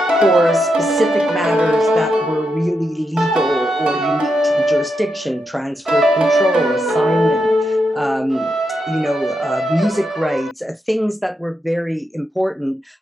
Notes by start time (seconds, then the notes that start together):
Already playing: F#5
0.08 E4 E5
0.16 F#5
0.21 E4 E5
0.43 E5
0.49 D5
0.56 E5
0.75 D4 D5
0.83 D4
0.90 D4
0.98 D4
1.03 D4
1.13 D4
1.20 D4
1.28 D4 B4
1.44 A3 A4
1.51 A3
1.59 A3
1.66 A3
1.73 A3
1.81 A3
1.87 A3
1.96 A3
2.13 F#4
3.16 A4 A5
3.35 F#4 F#5
3.86 F#4 F#5
4.03 E5
4.19 D4 D5
5.87 E4 E5
6.02 D5
6.19 D4 D5
6.54 B3 B4
6.87 F#3 A4
7.21 A3
8.33 E5
8.70 F#5
9.06 D5
9.43 E5
9.79 D5
9.84 B4
9.94 D5
10.15 B4